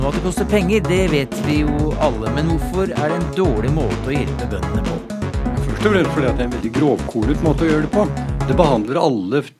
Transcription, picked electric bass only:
0.37 B3
0.49 C#3
0.61 B3
0.85 C#3
0.97 F#3
1.08 E3
1.32 G#3
1.44 C#3
1.68 B3
1.79 C#3
2.26 E3
2.50 C#4
2.62 B3
2.97 B2
3.44 C#3
3.68 C#3
4.15 B3
4.27 C#3
4.39 B3
4.63 C#3
4.75 F#3
4.86 E3
5.10 G#3
5.22 C#3
5.45 B3
5.57 C#3
6.04 E3
6.28 C#4
6.40 B3
6.75 B2
7.22 C#3
7.46 C#3
7.93 B3
8.05 C#3
8.17 B3
8.40 C#3
8.53 F#3
8.64 E3

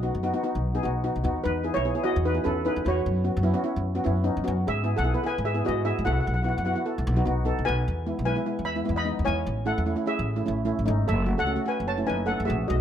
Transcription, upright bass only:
0.15 F#2
0.55 B1
0.85 B1
1.16 B1
1.24 D#2
1.45 E2
1.76 B1
2.16 E2
2.46 E2
2.76 E2
2.86 E2
3.06 F#2
3.37 F#2
3.76 F#2
4.06 F#2
4.37 F#2
4.48 F#2
4.68 G#2
4.98 B1
5.38 G#2
5.68 G#2
5.99 G#2
6.07 C2
6.27 B1
6.58 F#2
6.98 B1
7.07 B1
7.27 B1
7.59 B1
7.68 B1
7.88 E2
8.19 B1
8.59 E2
8.89 E2
9.19 E2
9.27 E2
9.46 A1
9.78 E2
10.19 A1
10.48 A1
10.79 A1
10.88 G#1
11.09 F#1
11.40 C#2
11.80 F#1
12.10 F#1
12.40 F#1
12.50 A#1
12.70 B1

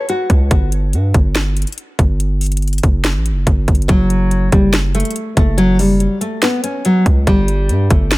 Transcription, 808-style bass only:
0.30 C#2
0.51 G1
0.93 G2
1.14 G1
1.99 G1
2.83 F#1
3.15 A1
3.31 F#1
3.47 G1
3.68 G1
3.89 F#1
4.52 F#1
5.37 F#1
7.06 C#2
7.27 G1
7.69 G2
7.91 G1

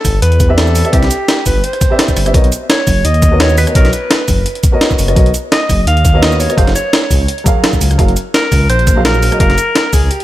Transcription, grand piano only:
0.48 C4 G4 B4 D5 E5
0.84 C4 G4 B4 D5 E5
0.92 C4 G4 B4 D5 E5
1.90 C4 G4 B4 D5 E5
2.25 C4 G4 B4 D5 E5
2.33 B3 F#4 A#4 C#5 D#5
3.31 B3 F#4 A#4 C#5 D#5
3.66 B3 F#4 A#4 C#5 D#5
3.74 B3 F#4 A#4 C#5 D#5
4.72 B3 F#4 A#4 C#5 D#5
5.07 B3 F#4 A#4 C#5 D#5
5.15 B3 F#4 A#4 C#5 D#5
6.13 B3 F#4 A#4 C#5 D#5
6.49 B3 F#4 A#4 C#5 D#5
6.57 F#3 F#4 G#4 A#4 F5
7.44 F#3 F#4 G#4 A#4 F5
7.98 F#3 F#4 G#4 A#4 F5
8.95 F#3 F#4 G#4 A#4 F5
9.31 F#3 F#4 G#4 A#4 D#5
9.39 F#3 F#4 G#4 A#4 F5

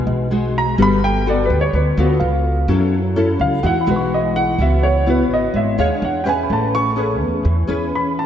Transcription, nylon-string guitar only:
Already playing: B2 G#3 D#4 F#4
0.31 G#3 D#4 F#4
0.78 G3 B3 F#4 A4
1.26 B3 F#4 A4
1.74 D3
1.97 B3 F4 A4
2.69 F#3 C#4 E4 A4
3.16 C#4 E4 A4
3.63 E3 G#3 D#4 F#4
3.86 G#3 D#4 F#4
4.59 C#3 B3 E4 F#4
5.06 B3 E4 F#4
5.54 G#3
5.78 D4 G#4 C#5
6.25 C#4 G#4 B4
6.50 A3
6.96 C#4 G#4 B4
7.43 E3
7.67 C#4 G#4 B4

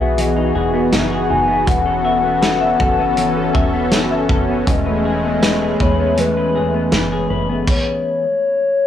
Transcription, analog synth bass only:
Already playing: B1
0.56 E1
0.93 F#1
1.31 F#1
1.68 E1
2.80 F#1
3.55 E1
3.93 F#1
4.30 F#1
4.67 E1
5.81 E2
6.55 E1
6.92 F#1
7.31 F#1

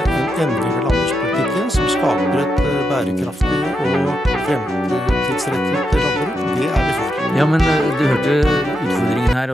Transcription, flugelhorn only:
0.09 E4
0.31 F#4
0.35 A4
0.41 G4
0.51 G4
0.64 F#4
0.95 G4
1.13 A4
1.26 B4
1.35 B4
1.45 A4
1.76 D4
1.98 E4
2.08 F#4
2.19 F#4
2.30 E4
2.40 F#4
2.52 F#4
2.62 F#4
3.44 D4
3.63 E4
3.73 F#4
3.84 F#4
3.95 E4
4.06 F#4
4.29 F#4
4.39 E4
4.49 F#4
4.71 D4
4.90 D4
5.11 F#4
5.32 F#4
5.43 E4
5.53 F#4
5.74 A4
5.83 F#4
5.94 F#4
6.17 F#4
6.28 E4
6.36 D4
6.56 D4
6.78 E4
6.98 F#4
7.11 G4
7.21 G4
7.31 F#4
7.64 E4
7.84 G4
7.94 A4
8.06 B4
8.17 G4
8.46 D4
8.67 E4
8.76 F#4
8.85 F#4
8.98 E4
9.19 F#4
9.30 F#4

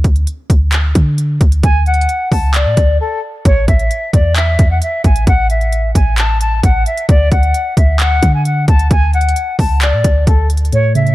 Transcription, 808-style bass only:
0.04 D2
0.50 D2
0.95 D3
1.41 D2
1.63 D2
2.32 C#2
2.66 A2
2.77 D2
3.45 A1
3.68 A1
4.13 E2
4.59 E2
5.04 A1
5.27 A1
5.95 A1
6.63 A1
7.09 D2
7.32 D2
7.77 D2
8.23 D3
8.68 D2
8.91 D2
9.59 C#2
9.93 A2
10.04 D2
10.27 D2

